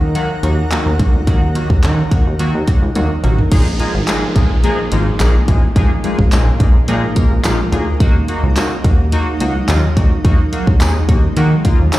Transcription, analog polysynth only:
0.15 D#3 F#3 A#3 F#4
0.43 D#3 F#3 A#3 F#4
0.71 D#3 F#3 A#3 F#4
0.99 D#3 F#3 A#3 F#4
1.27 D#3 F#3 A#3 F#4
1.55 D#3 F#3 A#3 F#4
1.83 D#3 F#3 A#3 F#4
2.11 D#3 F#3 A#3 F#4
2.39 D#3 F#3 A#3 F#4
2.67 D#3 F#3 A#3 F#4
2.95 D#3 F#3 A#3 F#4
3.23 D#3 F#3 A#3 F#4
3.51 F3 G#3 A#3 D#4 G#4
3.79 F3 G#3 A#3 D#4 G#4
4.07 F3 G#3 A#3 D#4 G#4
4.35 F3 G#3 A#3 D#4 G#4
4.64 F3 G#3 A#3 D#4 G#4
4.92 F3 G#3 A#3 D#4 F4
5.20 F3 G#3 A#3 D#4 G#4
5.48 F3 G#3 A#3 D#4 G#4
5.76 F3 G#3 A#3 D#4 G#4
6.04 F3 G#3 A#3 D#4 G#4
6.32 F3 G#3 A#3 D#4 G#4
6.60 F3 G#3 A#3 D#4 G#4
6.88 F3 G#3 A#3 D#4 G#4
7.16 F3 G#3 A#3 D#4 A#4
7.44 F3 G#3 A#3 D#4 F4
7.72 F3 G#3 A#3 D#4 G#4
8.00 A#3 D#4 F#4
8.28 A#3 D#4 F#4
8.56 A#3 D#4 F#4
8.84 A#3 D#4 F#4
9.12 A#3 D#4 F#4
9.40 A#3 D#4 F#4
9.68 A#3 D#4 F4
9.96 A#3 D#4 F#4
10.24 A#3 D#4 F#4
10.52 A#3 D#4 F#4
10.80 A#3 D#4 G#4
11.08 A#3 D#4 F#4
11.36 A#3 D#4 F#4
11.64 A#3 D#4 F4
11.93 A#3 D#4 F#4

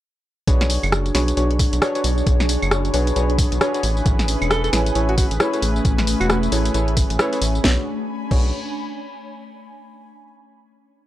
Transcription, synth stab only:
0.48 D4 F#4 G#4 B4 C#5
1.15 D4 F#4 G#4 B4 C#5
1.37 D4 F#4 G#4 B4 C#5
1.82 D4 F#4 G#4 B4 C#5
1.95 D4 F#4 G#4 B4 C#5
2.94 D4 F#4 G#4 B4 C#5
3.16 D4 F#4 G#4 B4 C#5
3.61 D4 F#4 G#4 B4 C#5
3.74 D4 F#4 G#4 B4 C#5
4.73 E4 G#4 A4 B4 C#5
4.95 E4 G#4 A4 B4 C#5
5.40 E4 G#4 A4 B4 C#5
5.54 E4 G#4 A4 B4 C#5
6.52 E4 G#4 A4 B4 C#5
6.74 E4 G#4 A4 B4 C#5
7.19 E4 G#4 A4 B4 C#5
7.33 E4 G#4 A4 B4 C#5
7.64 D4 F#4 G#4 B4 C#5
8.31 D4 F#4 G#4 B4 C#5

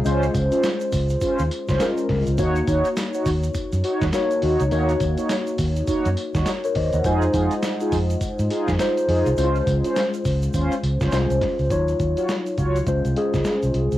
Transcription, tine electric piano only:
0.05 G#3 C#4 F4 C5
1.80 G#3 C#4 F4 A#4
2.38 A#3 D#4 F#4 C#5
4.13 A#3 D#4 F#4 C#5
4.71 A#3 D#4 F#4 C#5
6.64 A#4 C#5
6.76 C5 D#5
6.94 D#5 F#5
7.05 G#3 D#4 F4 C5
8.79 G#3 D#4 F4 C5
9.37 G#3 C#4 E4 C5
9.44 F4
11.12 G#3 C#4 F4 C5
11.70 F#3 D#4 F4 C#5
12.87 G#3 C#4 F4 C5
13.16 G#3 C#4 F4 G#4

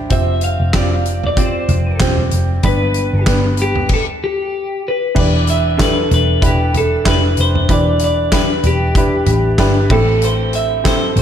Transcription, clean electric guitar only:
0.13 E5
0.44 F5
1.27 D5
1.40 C5
2.66 B4
3.62 G4
3.94 A4
4.24 G4
4.88 B4
5.19 D5
5.50 E5
5.82 B4
6.14 B4
6.46 G4
6.78 A4
7.09 B4
7.41 C5
7.72 D5
8.04 D5
8.35 B4
8.67 G4
9.92 A4
10.25 C5
10.55 E5
10.88 C5

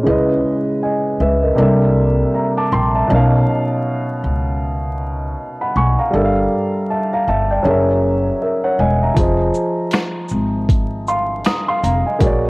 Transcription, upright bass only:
0.06 C#2
1.20 C#2
1.58 C2
2.72 A#1
3.10 B1
4.24 C#2
5.76 B1
6.14 G1
7.27 G1
7.65 F#1
8.79 E1
9.17 F1
10.31 G#1
11.83 F1
12.21 A#1

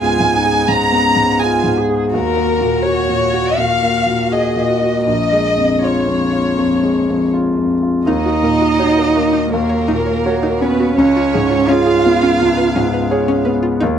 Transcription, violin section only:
Already playing: G#5
0.69 A#5
1.39 G#5
2.13 A#4
2.83 C#5
3.56 F5
4.30 D#5
5.04 D#5
5.82 C#5
8.06 D#5
9.53 A#4
10.62 B4
10.98 C#5
11.70 F5

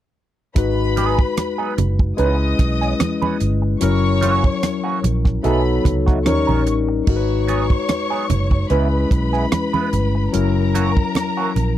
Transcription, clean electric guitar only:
0.96 F#3 B3 D#4 G#4
1.37 muted clean electric guitar stroke
1.58 F#3 B3 D#4 G#4
1.78 muted clean electric guitar stroke
2.00 muted clean electric guitar stroke
2.18 E3 B3 C#4 B4
2.59 muted clean electric guitar stroke
2.81 E3 B3 C#4 G#4
2.99 muted clean electric guitar stroke
3.22 E3 B3 C#4 B4
3.41 muted clean electric guitar stroke
3.62 muted clean electric guitar stroke
4.21 E3 A#3 C#4 F#4
4.62 muted clean electric guitar stroke
4.84 E3 A#3 C#4 F#4
5.03 muted clean electric guitar stroke
5.25 muted clean electric guitar stroke
5.43 F#3 A3 D#4 G#4
5.84 muted clean electric guitar stroke
6.06 F#3 A3 D#4 F#4
6.25 muted clean electric guitar stroke
6.47 D#3 A#3 C#4 A#4
6.66 muted clean electric guitar stroke
6.89 muted clean electric guitar stroke
7.47 F#3 B3 D#4 G#4
7.88 muted clean electric guitar stroke
8.10 F#3 B3 D#4 G#4
8.30 muted clean electric guitar stroke
8.51 muted clean electric guitar stroke
8.70 G#3 B3 E4 B4
9.11 muted clean electric guitar stroke
9.33 G#3 B3 E4 G#4
9.52 muted clean electric guitar stroke
9.73 G#3 B3 E4 B4
9.93 muted clean electric guitar stroke
10.15 muted clean electric guitar stroke
10.74 E3 A#3 C#4 F#4
11.15 muted clean electric guitar stroke
11.37 E3 A#3 C#4 F#4
11.56 muted clean electric guitar stroke

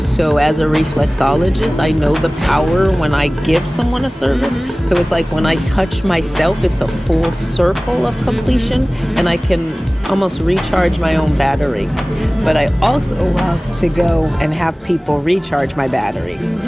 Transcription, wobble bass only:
0.05 E1
0.57 G1
0.93 E1
1.98 G1
2.42 E1
3.38 G1
4.79 G1
4.96 D1
5.05 E1
5.49 A1
5.66 E1
6.19 G1
6.54 E1
7.59 G1
8.03 E1
8.99 G1
10.40 G1
10.57 D1
10.66 E1
10.75 B1
11.28 E1
11.80 G1
12.15 E1
13.21 G1
13.64 E1

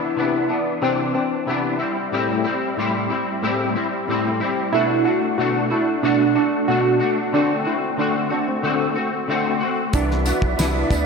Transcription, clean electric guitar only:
Already playing: E3 B3 D4
0.16 C3 E3 B3 D4
0.49 E3 B3 D4
0.81 C3 E3 D4
1.14 E3 D4
1.46 C3 E3 B3 D4
1.79 G3 C4 E4
2.12 A2 G3 C4 E4
2.44 G3 C4 E4
2.77 A2 G3 C4 E4
3.09 G3 C4 E4
3.42 A2 G3 C4 E4
3.75 G3 C4 E4
4.08 A2 G3 C4 E4
4.40 G3 C4 E4
4.72 B2 A3 D4 F#4
5.05 A3 D4 F#4
5.38 B2 A3 D4 F#4
5.70 A3 D4 F#4
6.02 B2 A3 D4 F#4
6.35 A3 D4 F#4
6.68 B2 A3 D4 F#4
7.00 A3 D4 F#4
7.32 D3 A3 C4 F#4
7.64 A3 C4 F#4
7.97 D3 A3 C4 F#4
8.30 A3 C4 F#4
8.62 D3 A3 C4 F#4
8.95 A3 C4 F#4
9.27 D3 A3 C4 F#4
9.60 A3 C4 F#4
9.93 C3 E3 B3 D4
10.25 E3 B3 D4
10.57 C3 E3 B3 D4
10.89 E3 B3 D4

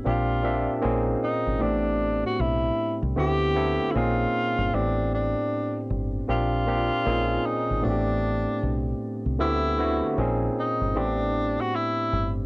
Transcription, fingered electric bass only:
0.06 A#1
0.85 A#1
1.47 G#1
1.62 A1
2.40 B1
3.03 C2
3.17 D2
3.95 A#1
4.58 G1
4.73 A1
5.90 G1
6.29 A#1
7.06 A#1
7.70 G#1
7.85 A1
8.63 B1
9.26 C2
9.40 D2
10.18 A#1
10.81 G1
10.96 A1
12.13 G1

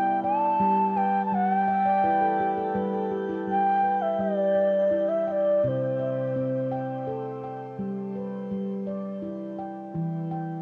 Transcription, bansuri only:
Already playing: G5
0.23 A5
0.97 G5
1.25 A5
1.34 F#5
1.53 G5
3.51 G5
4.02 E5
4.21 D5
5.09 E5
5.28 D5 E5
5.64 C5 D5

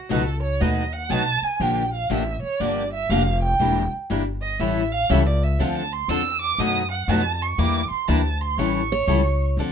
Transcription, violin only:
Already playing: F#4
0.11 A4
0.42 C#5
0.61 D#5
0.93 F#5
1.11 A5
1.43 G#5
1.61 G5
1.93 F5
2.11 E5
2.42 C#5
2.60 D5
2.93 E5
3.10 F5
3.42 G5
4.42 D#5
4.59 E5
4.92 F5
5.10 E5
5.26 D5
5.43 E5
5.61 F5
5.75 A5
5.92 C6
6.09 E6
6.41 D6
6.59 D#6
6.91 F#5
7.09 A5
7.42 C#6
7.59 D6
7.90 C6
8.08 A5
8.41 C6
8.59 C#6

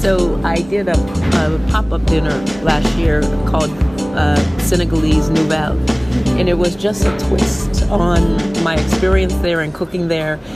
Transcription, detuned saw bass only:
Already playing: E1
0.18 E1
0.39 A1
1.15 E2
1.53 A1
2.08 A1
2.67 E1
3.22 E1
3.42 A1
4.19 E2
4.57 A1
5.11 F1
5.71 C2
6.26 C2
6.47 F1
7.23 C2
7.61 F1
8.17 F1
8.75 C2
9.30 C2

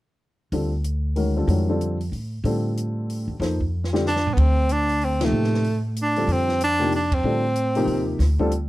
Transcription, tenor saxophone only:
4.08 D4
4.34 B3
4.39 C4
4.72 D4
5.05 C4
5.25 A3
6.02 D4
6.32 C4
6.63 D4
6.96 D4
7.14 C4

